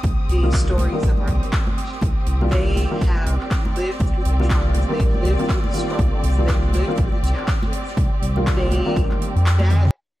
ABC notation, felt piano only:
X:1
M:4/4
L:1/16
Q:"Swing 16ths" 1/4=121
K:Cm
V:1 name="Felt piano"
z3 [E,G,B,DF]4 [E,G,B,DB]4 z4 z | z3 [E,G,B,DF]4 [E,G,B,DF] z8 | z3 [E,G,B,DF]4 [E,G,B,DB]4 [E,G,B,DF] z2 [E,G,B,DF]2- | [E,G,B,DF]3 [E,G,B,DF]4 [E,G,B,DF] z8 |
z3 [E,G,B,DF]4 [E,G,B,DB]4 z4 z |]